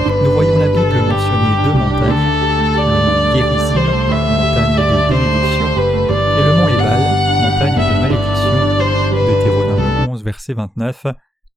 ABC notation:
X:1
M:6/8
L:1/16
Q:3/8=60
K:G
V:1 name="Violin"
B4 A2 G4 G2 | A4 d6 c2 | e4 d2 c4 B2 | d4 f6 e2 |
d4 c2 B4 A2 |]
V:2 name="Steel-string acoustic guitar"
z12 | z12 | z12 | E,2 D2 B,2 D2 G2 B,2 |
E,2 D4 D2 G2 B,2 |]
V:3 name="Upright piano"
[D,G,D] D G, D G, D G, D G, D G, D | D, A, G A, G A, D, A, G A, G A, | A,, A, G A, G A, D, A, G A, G A, | G, D G, D G, D G, D G, D G, D |
D, D G, D G, D G, D G, D G, D |]
V:4 name="Fingered electric bass" clef=bass
G,,,8- G,,,2 C,,2 | D,,8- D,,2 C,,2 | D,,8- D,,2 F,,,2 | G,,,8- G,,,2 F,,,2 |
G,,,8- G,,,2 C,,2 |]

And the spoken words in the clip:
nous voyons la Bible mentionner deux montagnes, le mont Gérizim, montagne de bénédiction, et le mont Ebal, montagne de malédiction, Deutéronome 11, verset 29.